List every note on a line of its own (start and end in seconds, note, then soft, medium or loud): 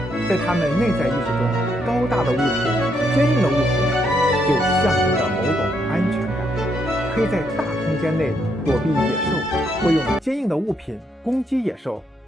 0.00 0.11 F#3 medium
0.00 0.12 B3 medium
0.00 0.11 D4 medium
0.00 0.12 B5 medium
0.11 0.62 A1 medium
0.11 0.62 A2 medium
0.11 0.69 E3 medium
0.11 0.39 C#4 medium
0.11 0.39 E4 medium
0.11 0.40 E4 medium
0.11 0.68 C#5 medium
0.11 0.23 E5 medium
0.11 0.42 E5 medium
0.11 0.40 E5 medium
0.11 0.39 E6 loud
0.39 0.68 C#4 medium
0.39 0.52 D4 medium
0.39 0.68 E4 medium
0.39 0.52 D5 medium
0.39 0.70 D5 medium
0.39 0.68 D5 medium
0.39 0.69 D5 medium
0.39 0.68 D6 medium
0.67 1.19 A#1 medium
0.67 1.18 A#2 medium
0.67 1.25 F#3 medium
0.67 1.10 C#4 medium
0.67 1.11 C#5 medium
0.67 1.14 C#5 medium
0.67 1.13 C#5 medium
0.67 1.10 C#5 medium
0.67 1.25 E5 medium
0.67 1.11 C#6 loud
0.97 1.52 E4 medium
0.97 1.52 F#4 medium
1.10 1.25 B3 medium
1.10 1.27 B4 medium
1.10 1.26 B4 medium
1.10 1.27 B4 medium
1.10 1.17 B5 medium
1.24 1.75 A#1 medium
1.24 1.75 A#2 medium
1.24 1.81 F#3 medium
1.24 1.52 A#3 medium
1.24 1.53 A#4 medium
1.24 1.52 A#4 medium
1.24 1.33 A#4 medium
1.24 1.53 A#4 medium
1.24 1.83 E5 medium
1.24 1.32 A#5 loud
1.53 1.59 A#3 medium
1.53 1.81 E4 medium
1.53 1.80 F#4 medium
1.53 1.70 A#4 medium
1.53 1.67 A#4 medium
1.53 1.60 A#4 medium
1.53 1.68 A#4 medium
1.53 1.58 A#5 medium
1.67 1.81 F#3 medium
1.67 1.82 F#4 medium
1.67 1.73 F#5 medium
1.81 2.31 B1 medium
1.81 2.31 B2 medium
1.81 2.37 F#3 medium
1.81 2.09 D4 medium
1.81 2.09 F#4 medium
1.81 2.37 D5 medium
2.09 2.23 B3 medium
2.09 2.37 D4 medium
2.09 2.37 F#4 medium
2.09 2.16 B4 medium
2.09 2.23 B4 medium
2.09 2.17 B4 medium
2.09 2.23 B5 loud
2.24 2.38 C#4 medium
2.24 2.38 C#5 medium
2.24 2.31 C#5 medium
2.24 2.38 C#5 medium
2.24 2.32 C#5 medium
2.24 2.30 C#6 loud
2.37 2.87 A#1 medium
2.37 2.87 A#2 medium
2.37 2.93 F#3 medium
2.37 2.65 E4 medium
2.37 2.50 F#4 medium
2.37 2.65 F#4 medium
2.37 2.95 E5 medium
2.37 2.45 F#5 loud
2.37 2.67 F#5 loud
2.37 2.51 F#5 medium
2.37 2.66 F#5 loud
2.37 2.66 F#6 loud
2.66 2.72 E4 medium
2.66 2.94 E4 medium
2.66 2.93 F#4 medium
2.66 2.72 E5 medium
2.66 2.82 E5 loud
2.66 2.73 E5 loud
2.66 2.80 E5 loud
2.66 2.80 E6 loud
2.78 2.85 C#4 medium
2.78 2.93 C#5 loud
2.78 2.87 C#5 medium
2.78 2.96 C#5 medium
2.78 2.94 C#5 medium
2.78 2.86 C#6 loud
2.92 3.43 B1 medium
2.92 3.44 B2 medium
2.92 3.49 F#3 medium
2.92 3.34 D4 medium
2.92 3.21 D4 medium
2.92 3.21 F#4 medium
2.92 3.35 D5 loud
2.92 3.49 D5 medium
2.92 3.37 D5 loud
2.92 3.36 D5 medium
2.92 3.38 D5 loud
2.92 3.36 D6 loud
3.22 3.77 D4 medium
3.22 3.77 F#4 medium
3.34 3.41 C#4 medium
3.34 3.52 C#5 medium
3.34 3.50 C#5 loud
3.34 3.50 C#5 medium
3.34 3.43 C#5 medium
3.34 3.51 C#6 loud
3.48 3.99 B1 medium
3.48 3.99 B2 loud
3.48 4.05 F#3 medium
3.48 3.90 D4 loud
3.48 4.04 D5 medium
3.48 3.91 D5 loud
3.48 3.94 D5 loud
3.48 3.92 D5 loud
3.48 3.92 D6 loud
3.78 4.05 D4 medium
3.78 4.05 F#4 medium
3.90 4.05 F#4 loud
3.90 4.04 F#5 loud
3.90 4.05 F#5 loud
3.90 4.06 F#5 loud
3.90 4.08 F#5 loud
3.90 4.06 F#6 loud
4.04 5.12 F#1 medium
4.04 5.13 F#2 medium
4.04 4.59 F#3 medium
4.04 4.57 D4 medium
4.04 4.57 A4 medium
4.04 4.33 B4 loud
4.04 4.60 D5 medium
4.04 4.32 B5 loud
4.04 4.35 B5 loud
4.04 4.34 B5 loud
4.04 4.33 B6 loud
4.32 4.61 A4 loud
4.32 4.39 A5 loud
4.32 4.45 A5 medium
4.32 4.61 A5 loud
4.32 4.61 A5 medium
4.32 4.60 A6 loud
4.59 5.18 F#3 medium
4.59 5.16 D4 medium
4.59 4.88 F#4 loud
4.59 5.16 A4 medium
4.59 5.18 D5 loud
4.59 4.87 F#5 loud
4.59 4.86 F#5 loud
4.59 4.88 F#5 loud
4.59 4.87 F#6 loud
4.87 5.17 F#4 loud
4.87 5.15 F#5 loud
4.87 4.94 F#5 loud
4.87 5.01 F#5 loud
4.87 5.16 F#5 loud
4.87 5.16 F#6 loud
5.13 5.72 G1 medium
5.13 5.72 G2 medium
5.13 5.72 G3 medium
5.13 5.72 B3 medium
5.13 5.29 E4 medium
5.13 5.71 G4 medium
5.13 5.75 B4 medium
5.13 5.43 E5 loud
5.13 5.43 E5 medium
5.13 5.29 E5 medium
5.13 5.44 E5 medium
5.13 5.23 E6 loud
5.43 5.57 E4 medium
5.43 5.72 E5 medium
5.43 5.72 E5 loud
5.43 5.54 E5 medium
5.43 5.51 E6 loud
5.72 6.27 A1 medium
5.72 6.27 A2 medium
5.72 6.27 G3 medium
5.72 6.29 C#4 medium
5.72 6.28 G4 medium
5.72 6.27 C#5 medium
6.28 7.48 B1 medium
6.28 7.48 B2 medium
6.28 7.49 F#3 medium
6.28 7.46 D4 medium
6.28 7.45 F#4 medium
6.28 7.51 B4 medium
6.56 6.63 A3 medium
6.56 6.64 A4 medium
6.56 6.71 A4 medium
6.56 6.72 A4 medium
6.56 6.63 A5 loud
6.72 6.78 B3 medium
6.72 6.79 B4 medium
6.72 6.89 B4 medium
6.72 6.87 B5 medium
6.85 7.16 E4 medium
6.85 7.19 E5 medium
6.85 7.17 E5 medium
6.85 7.19 E5 medium
6.85 7.01 E5 medium
6.85 6.95 E6 loud
7.16 7.47 D4 medium
7.16 7.50 D5 medium
7.16 7.49 D5 medium
7.16 7.26 D5 medium
7.16 7.32 D5 medium
7.16 7.24 D6 medium
7.47 8.46 A1 medium
7.47 8.46 A2 medium
7.47 7.55 A2 soft
7.47 7.92 E3 medium
7.47 8.37 C#4 medium
7.47 8.48 E4 medium
7.47 8.48 A4 medium
7.47 8.39 A4 medium
7.47 8.36 C#5 medium
7.47 8.39 C#5 medium
7.47 8.37 C#5 medium
7.47 8.39 C#5 medium
7.47 8.37 C#6 medium
7.56 7.63 A2 soft
7.64 7.71 A2 soft
7.73 7.80 A2 soft
7.81 7.87 A2 soft
7.88 7.95 A2 medium
7.96 8.03 A2 medium
8.04 8.11 A2 medium
8.08 8.18 A2 medium
8.08 8.22 E3 medium
8.19 8.26 A2 medium
8.19 8.38 F#3 medium
8.28 8.34 A2 medium
8.35 8.42 A2 medium
8.35 8.52 B3 medium
8.43 8.50 A2 medium
8.51 8.57 A2 medium
8.58 8.66 A2 loud
8.67 8.76 D2 medium
8.67 9.48 D3 loud
8.67 8.76 F#3 medium
8.67 8.95 D4 medium
8.67 8.76 F#4 medium
8.67 8.76 D5 medium
8.67 8.81 D5 medium
8.67 8.75 D6 medium
8.95 9.04 D2 medium
8.95 9.05 D2 medium
8.95 9.06 F#3 medium
8.95 9.05 F#3 medium
8.95 9.06 A3 medium
8.95 9.06 F#4 medium
8.95 9.05 F#4 medium
8.95 9.51 A4 loud
8.95 9.07 A4 medium
8.95 9.09 A5 medium
8.95 9.52 A5 medium
8.95 9.51 A5 loud
8.95 9.51 A6 loud
9.24 9.32 D2 medium
9.24 9.32 F#3 medium
9.24 9.33 F#4 medium
9.51 9.59 D2 medium
9.51 9.60 D2 medium
9.51 9.60 F#3 medium
9.51 9.62 F#3 medium
9.51 9.61 A3 medium
9.51 9.61 F#4 medium
9.51 9.60 F#4 medium
9.51 9.68 G4 medium
9.51 9.63 A4 medium
9.51 9.65 G5 medium
9.51 9.57 G5 medium
9.51 9.65 A5 medium
9.51 9.65 G6 loud
9.65 9.82 E4 medium
9.65 9.72 E5 medium
9.65 9.80 E5 medium
9.65 9.80 E6 loud
9.79 9.88 C#2 medium
9.79 9.89 A3 medium
9.79 10.08 F#4 medium
9.79 9.89 G4 medium
9.79 10.08 F#5 medium
9.79 10.07 F#6 loud
10.06 10.15 C#2 medium
10.06 10.16 C#2 medium
10.06 10.18 G3 medium
10.06 10.17 A3 medium
10.06 10.16 A3 medium
10.06 10.15 D4 medium
10.06 10.17 G4 medium
10.06 10.16 G4 medium
10.06 10.17 A4 medium
10.06 10.19 D5 loud
10.06 10.13 D5 medium
10.06 10.19 A5 medium
10.06 10.13 D6 loud